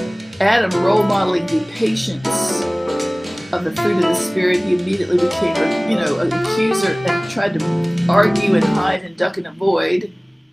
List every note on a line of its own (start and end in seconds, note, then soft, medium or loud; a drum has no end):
0.00 0.32 A2 medium
0.20 ride soft
0.33 0.70 G2 medium
0.33 ride medium
0.71 1.08 C2 medium
0.71 1.30 G3 medium
0.71 1.30 C4 medium
0.71 0.95 F4 medium
0.71 1.31 F4 medium
0.71 1.31 A4 medium
0.71 hi-hat pedal medium
0.71 ride medium
0.96 1.12 E4 medium
0.96 ride soft
1.09 1.46 G1 medium
1.09 1.73 D4 medium
1.09 snare soft
1.09 ride medium
1.35 kick medium
1.48 1.84 A#1 medium
1.48 hi-hat pedal soft
1.48 ride medium
1.74 snare soft
1.85 2.23 C2 medium
1.85 ride medium
2.24 2.61 D2 medium
2.24 2.47 G#3 medium
2.24 2.47 C#4 medium
2.24 2.48 E4 medium
2.24 2.48 F#4 medium
2.24 2.48 A#4 medium
2.24 hi-hat pedal medium
2.24 ride medium
2.48 2.82 G3 medium
2.48 2.83 C4 medium
2.48 2.64 D4 medium
2.48 2.83 F4 medium
2.48 2.83 A4 medium
2.48 ride soft
2.61 2.99 E2 medium
2.61 3.26 C4 medium
2.61 ride medium
2.87 3.36 D4 medium
2.87 3.36 G4 medium
2.87 3.36 A4 medium
2.87 3.36 A#4 medium
2.87 snare soft
2.99 3.37 F2 medium
2.99 hi-hat pedal medium
2.99 ride medium
3.24 snare soft
3.24 ride soft
3.37 3.51 G2 medium
3.37 ride medium
3.51 3.63 F2 medium
3.64 3.76 D2 medium
3.76 4.14 A#2 medium
3.76 4.01 F4 medium
3.76 hi-hat pedal medium
3.76 ride medium
4.02 4.14 G3 medium
4.02 4.14 C4 medium
4.02 4.19 E4 medium
4.02 4.15 F4 medium
4.02 4.15 A4 medium
4.02 ride medium
4.15 4.52 A2 medium
4.15 4.80 D4 medium
4.15 snare soft
4.15 ride medium
4.41 kick medium
4.53 4.91 F2 medium
4.53 hi-hat pedal medium
4.53 ride medium
4.79 ride soft
4.92 5.29 G2 medium
4.92 ride medium
5.17 5.33 C4 medium
5.17 snare soft
5.30 5.67 E2 medium
5.30 5.54 E4 medium
5.30 hi-hat pedal medium
5.30 ride medium
5.54 6.04 F3 medium
5.54 6.04 A#3 medium
5.54 5.90 D4 medium
5.54 6.04 E4 medium
5.54 6.05 G4 medium
5.54 ride medium
5.69 6.06 D2 medium
5.69 snare soft
5.91 6.05 C4 medium
5.91 kick medium
6.06 6.44 C2 medium
6.06 hi-hat pedal medium
6.06 ride medium
6.31 6.47 F4 medium
6.31 ride soft
6.44 6.82 D2 medium
6.44 6.70 A4 loud
6.44 ride medium
6.71 7.06 G4 loud
6.83 7.20 C2 medium
6.83 snare soft
6.83 hi-hat pedal medium
6.83 ride medium
7.08 7.17 F4 loud
7.08 kick medium
7.08 ride medium
7.21 7.58 G1 medium
7.21 snare soft
7.46 kick medium
7.59 7.97 A1 medium
7.59 7.82 G3 medium
7.59 7.82 C4 medium
7.59 7.82 F4 medium
7.59 7.83 A4 medium
7.59 hi-hat pedal medium
7.59 ride medium
7.84 ride medium
7.97 8.35 C2 medium
7.97 ride medium
8.21 8.58 F3 medium
8.21 8.58 A#3 medium
8.21 8.58 E4 medium
8.21 8.59 G4 medium
8.35 8.73 D2 medium
8.35 hi-hat pedal medium
8.35 ride medium
8.61 8.95 D4 medium
8.61 8.95 G4 medium
8.61 8.95 A4 medium
8.61 8.95 A#4 medium
8.61 snare medium
8.61 ride medium
8.74 8.95 E2 medium
8.74 ride medium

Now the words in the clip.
Adam role modeling the patience of the fruit of the Spirit, he immediately became, you know, an accuser and tried to argue and hide and duck and avoid